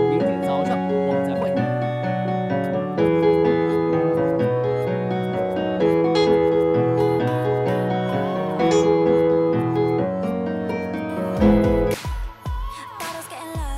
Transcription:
Already playing: B2 E3 B3 G#4
0.20 F#2 C#4
0.42 F#4
0.64 F#3 C#4
0.89 G#4
1.11 C#3
1.35 C#4
1.56 B2 D4
1.81 F#4
2.03 F#3 D4
2.28 F#4
2.50 C#3
2.73 D3
2.98 E3 G#4
3.22 G#4
3.44 B3 G#4
3.69 G#4
3.93 D#3
4.17 C#3
4.39 B2 D#4
4.64 G#4
4.87 F#3 D#4
5.11 F#4
5.33 F#2
5.56 D#4
5.80 E3 G#4
6.04 F#4
6.15 G#4
6.26 B3 G#4
6.51 G#4
6.74 B2
6.97 G#4
7.20 B2 D#4
7.44 G#4
7.66 F#3 D#4
7.90 F#4
8.12 C#3
8.36 D#3
8.59 E3 F#4
8.71 G#4
8.83 G#4
9.06 B3 G#4
9.30 G#4
9.53 B2
9.75 G#4
9.98 F#2
10.23 A#3
10.46 D#4
10.69 A#4
10.93 D#4
11.16 F#3
11.40 G#2 E3 B3 E4 G#4
11.63 B3
11.87 E4

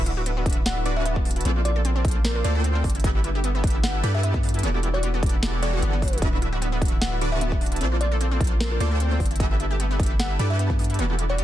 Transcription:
Already playing: D1 D3 B3 D4 E4 F#4 A4 B4 E5
0.06 E4, closed hi-hat
0.17 F#4
0.26 B3, closed hi-hat
0.37 B3
0.46 D1 D4 F#4 B4 E5, kick, closed hi-hat
0.50 closed hi-hat
0.53 closed hi-hat
0.57 E4
0.66 B3 F#5, snare, closed hi-hat
0.77 E4
0.86 D3 D4 E4 F#4 B4 D5, closed hi-hat
0.96 D3 D4 F#4 B4 E5 A5
1.05 B3 E5, closed hi-hat
1.16 B3, kick
1.25 D4, open hi-hat
1.31 closed hi-hat
1.36 E4, closed hi-hat
1.41 closed hi-hat
1.45 A#1 A#3 C4 D4 F4 A4 C5 D5, closed hi-hat
1.56 F4
1.65 F4 D5, closed hi-hat
1.76 A4
1.85 C4, closed hi-hat
1.96 C4
2.05 A#1 A#3 D4 F4 A4 C5 D5, kick, closed hi-hat
2.08 closed hi-hat
2.11 closed hi-hat
2.15 F4
2.25 C4 A#4, snare, closed hi-hat
2.35 F4 A#4
2.44 D2 A#3 F4 A4 C5 D5, closed hi-hat
2.55 A#3 F4 A4 C5 G5
2.64 C4, closed hi-hat
2.75 C4
2.84 G1 G3 D4 E4 A4 B4, kick, open hi-hat
2.90 closed hi-hat
2.95 E4, closed hi-hat
3.00 closed hi-hat
3.04 G3 B3 G4 A4 B4 E5, kick, closed hi-hat
3.15 E4
3.24 E4, closed hi-hat
3.35 G4
3.44 B3, closed hi-hat
3.55 B3
3.64 G1 D4 G4 A4 B4 E5, kick, closed hi-hat
3.67 closed hi-hat
3.70 closed hi-hat
3.75 E4
3.84 B3 F#5, snare, closed hi-hat
3.95 E4
4.04 G2 G3 E4 G4 A4 B4 D5, closed hi-hat
4.14 G3 G4 A4 B4 E5 A5
4.23 B3 E5, closed hi-hat
4.34 B3, kick
4.43 D4, open hi-hat
4.49 closed hi-hat
4.54 E4, closed hi-hat
4.59 closed hi-hat
4.63 E1 E3 G3 B3 D4 F#4 G4 A4 D5 F#5, closed hi-hat
4.74 E4
4.83 E4, closed hi-hat
4.94 F#4 D5
5.03 B3, closed hi-hat
5.14 B3
5.23 E1 E3 B3 D4 F#4 G4 A4 D5, kick, closed hi-hat
5.26 closed hi-hat
5.29 closed hi-hat
5.34 E4
5.43 B3, snare, closed hi-hat
5.53 E4
5.62 E3 B3 E4 F#4 G4 A4 C#5 D5, closed hi-hat
5.73 E3 B3 F#4 G4 A4 F#5
5.82 G1 B3, closed hi-hat
5.93 B3
6.02 F#1 D4, kick, open hi-hat
6.08 closed hi-hat
6.13 E4, closed hi-hat
6.18 closed hi-hat
6.22 D1 D3 B3 D4 E4 F#4 A4 B4 E5, kick, closed hi-hat
6.33 E4
6.42 E4, closed hi-hat
6.53 F#4
6.62 B3, closed hi-hat
6.72 B3
6.82 D1 D3 D4 F#4, kick, closed hi-hat
6.85 closed hi-hat
6.88 E4, closed hi-hat
7.01 B3 F#5, snare, closed hi-hat
7.12 E4
7.21 D3 D4 E4 F#4 B4 D5, closed hi-hat
7.32 D3 D4 F#4 B4 E5 A5
7.41 B3 E5, closed hi-hat
7.52 B3, kick
7.61 D4, open hi-hat
7.66 closed hi-hat
7.72 E4, closed hi-hat
7.76 closed hi-hat
7.81 A#1 A#3 C4 D4 F4 A4 C5 D5, closed hi-hat
7.92 F4
8.01 F4 D5, closed hi-hat
8.12 A4
8.21 C4, closed hi-hat
8.31 C4
8.40 A#1 A#3 D4 F4 A4 C5 D5, kick, closed hi-hat
8.44 closed hi-hat
8.47 closed hi-hat
8.51 F4
8.60 C4 A#4, snare, closed hi-hat
8.71 F4 A#4
8.80 D2 A#3 F4 A4 C5 D5, closed hi-hat
8.91 A#3 F4 A4 C5 G5
9.00 C4, closed hi-hat
9.11 C4
9.20 G1 G3 D4 E4 A4 B4, kick, open hi-hat
9.26 closed hi-hat
9.31 E4, closed hi-hat
9.36 closed hi-hat
9.40 G3 B3 G4 A4 B4 E5, kick, closed hi-hat
9.51 E4
9.60 E4, closed hi-hat
9.71 G4
9.80 B3, closed hi-hat
9.91 B3
10.00 G1 D4 G4 A4 B4 E5, kick, closed hi-hat
10.03 closed hi-hat
10.06 closed hi-hat
10.11 E4
10.20 B3 F#5, snare, closed hi-hat
10.30 E4
10.39 G2 G3 E4 G4 A4 B4 D5, closed hi-hat
10.50 G3 G4 A4 B4 E5 A5
10.59 B3 E5, closed hi-hat
10.70 B3, kick
10.79 D4, open hi-hat
10.84 closed hi-hat
10.90 E4, closed hi-hat
10.94 closed hi-hat
10.99 E1 E3 G3 B3 D4 F#4 G4 A4 D5 F#5, closed hi-hat
11.10 E4
11.19 E4, closed hi-hat
11.29 F#4 D5
11.38 B3, closed hi-hat

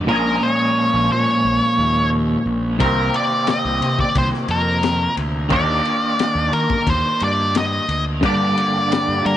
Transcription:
0.07 A#1 A#2 F3 G#3 C#4 G#4 A#4
0.43 C#5
0.94 A#1
1.11 A#2 C#5
1.45 A#1
1.78 D#2
2.46 A#1
2.79 C2 C3 D#3 A#3 C4 G4 A#4, kick, ride
3.14 D5, ride
3.47 D#5, snare, ride
3.65 C2
3.81 C3, ride
3.99 D5, kick
4.15 C2 C5, kick, ride
4.33 snare
4.48 F2 A#4, ride
4.83 snare, ride
5.17 D2, ride
5.49 D#2 D#3 A#3 D4 D5, kick, ride
5.53 G4
5.85 ride
6.19 snare, ride
6.35 D#2
6.51 D#3 A#4, ride
6.70 kick
6.87 D#2 C5, kick, ride
7.20 G2 D5, ride
7.55 D#5, snare, ride
7.88 D2, ride
8.21 G2 D3 G3 A#3 D4 G4, kick, ride
8.26 D5
8.57 ride
8.92 snare, ride
9.08 G2
9.25 G3 A#4, ride

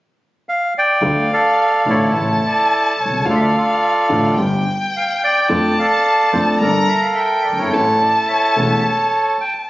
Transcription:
0.49 F5
0.78 D5 G5
1.01 D2 D3 F3 A3 F4 F5
1.33 A4 D5 F5
1.86 A1 A2 D3 F3 A3 E4 F4 A4 C#5
2.13 A1 A2 C#3 E3 A3 E4 A5
2.45 A4 D5
2.98 C2 C#5
3.05 B1
3.12 C2
3.19 C#2
3.25 D2 D3 F3 A3 F4 F5
3.29 F4 A4 D5
3.35 E5
3.41 D5
3.57 F4 A4 D5
4.09 A1 A2 D3 F3 A3 F4
4.37 G1 G2 D3 G3 B3 G4 G5
4.96 F5
5.23 D5 G5
5.49 F2 F3 A3 D4 A4 A5
5.79 A4 D5 F5
6.33 F2 F3 A3 D4 A4 C5
6.61 G1 G2 G3 A#3 D4 A4 A#4 D5 A#5
6.89 E5
7.01 F5
7.15 E5 G5
7.44 G1 D5
7.52 F#1
7.58 G1 E4 A4 C#5
7.66 G#1
7.73 A1 A2 E3 A3 C#4 A4 A5
8.00 D5
8.28 A4 C#5 E5
8.56 E1 E2 E3 A3 C#4 A4
9.41 G5

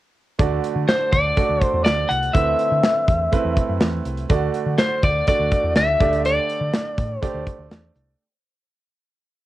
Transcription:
0.39 D2 D3 A3 D4 F#4 D5, kick, closed hi-hat
0.64 closed hi-hat
0.76 D3
0.89 C5, snare, closed hi-hat
1.12 D2 D5, kick, closed hi-hat
1.37 A3 D4 F#4 D5, kick, closed hi-hat
1.49 D2
1.61 C5, kick, closed hi-hat
1.74 E2
1.84 D2 D5, snare, closed hi-hat
2.09 C2 F#5, closed hi-hat
2.23 closed hi-hat
2.33 D2 D3 A3 C4 E4 B4 E5, kick, closed hi-hat
2.59 closed hi-hat
2.72 D3
2.83 snare, closed hi-hat
3.08 E2, kick, closed hi-hat
3.32 A3 C4 E4 B4, kick, closed hi-hat
3.45 E2
3.57 kick, closed hi-hat
3.69 F#2
3.80 E2, snare, closed hi-hat
4.05 C2, closed hi-hat
4.17 closed hi-hat
4.29 D2 D3 A3 D4 F#4 D5, kick, closed hi-hat
4.54 closed hi-hat
4.66 D3
4.78 C5, snare, closed hi-hat
5.03 D2 D5, kick, closed hi-hat
5.27 A3 D4 F#4 D5, kick, closed hi-hat
5.39 D2
5.52 kick, closed hi-hat
5.63 E2
5.76 D2 E5, snare, closed hi-hat
6.00 D2 D3 A3 D4 G4 D5, kick, closed hi-hat
6.13 closed hi-hat
6.25 D5, closed hi-hat
6.49 closed hi-hat
6.61 D3
6.74 snare, closed hi-hat
6.98 A2, kick, closed hi-hat
7.21 A3 D4 G4 C5 D5, kick, closed hi-hat
7.34 D2
7.47 kick, closed hi-hat
7.59 D2
7.71 E2, snare, closed hi-hat
7.96 C2, closed hi-hat

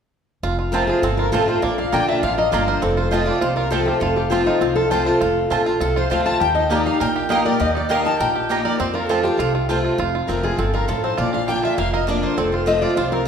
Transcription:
0.43 F1 F2 F4
0.59 F4
0.72 F3 A3 C4 F4 A#4 C5 A5
0.87 F4 G#4
1.02 G1 C3 C4 A4
1.17 F4 A#4
1.32 A1 F3 A3 C4 F4 A4 C5 A5
1.48 F4 C5
1.62 A#1 A#2 A#3 D5
1.78 D4 F5
1.92 A#1 D3 A#3 D4 F4 A#4 D5 G5 A#5
2.08 D4 E5
2.23 A1 F2 F4 F5
2.38 A#4 D#5
2.52 G1 D3 A#3 D4 F4 D5 A#5
2.68 A#4 C5
2.82 F1 F2 C4 A4
2.97 F4 C5
3.11 F3 A3 C4 F4 C5 D#5 A5
3.25 F4 D5
3.41 C2 C3 F4 C5
3.56 F4 A#4
3.70 F3 A3 C4 F4 A4 C5 A5
3.85 F4 G4
4.00 F1 F2 F4 A4
4.16 F4 G4
4.30 F3 A3 C4 F4 C5 A5
4.46 D#4 F4
4.61 C2 C3 C4 F4
4.75 F4 A4
4.90 F3 A3 C4 F4 C5 A5
5.06 C4 F4 A4
5.21 F1 F2 F4
5.50 A#1 F3 A3 C4 F4 C5 A5
5.66 C4 F4
5.80 C2 C3 F4 A4
5.96 F4 C5
6.10 D2 F3 A3 C4 F4 C5 F5 A5
6.26 F4 A5
6.40 D#2 D#3 G4 G5
6.55 D#4 D#5
6.70 A#3 D#4 G4 A#4 D5 D#5 A#5
6.86 D#4 F5
7.00 A#1 A#2 A#4 G5
7.16 G4
7.29 A#3 D#4 G4 A#4 D#5 F5 A#5
7.45 G4 A#4 D5
7.60 D#2 D#3 G4 D#5
7.75 D#4 D5
7.89 A#3 D#4 G4 A#4 D#5 F5 A#5
8.04 D#4 G4 A#4 A5
8.19 A#1 A#2 A#4 G5
8.36 G4
8.49 A#3 D#4 G4 A#4 D#5 A#5
8.64 A#4 D5
8.79 F2 C4 C5
8.94 F4 A#4
9.07 F3 A3 C4 F4 A4 C5 A5
9.11 C4 F4
9.23 C4 F4 G4
9.37 C2 C3 F4 A4
9.55 F4
9.69 F3 A3 C4 F4 C5 A5
9.85 F4
9.98 F1 F2 F4
10.15 F4
10.27 F1 F3 A3 C4 F4 A#4
10.43 F4 G#4
10.57 G1 G2 C4 A4
10.73 F4 A#4
10.88 A1 A2 F4 A4
11.04 C4 C5
11.17 A#1 A#2 F4 D5
11.33 D4 F5
11.48 D3 A#3 D4 F4 G5
11.63 F4 E5
11.78 F1 F2 A#3 F5
11.94 A#4 D#5
12.07 D3 A#3 D4 F4 D5
12.23 A#3 C5
12.37 F1 F2 C4 A4
12.52 F4 C5
12.66 F3 A3 C4 F4 D#5
12.82 F4 D5
12.96 C2 C3 F4 C5
13.12 C4 A#4

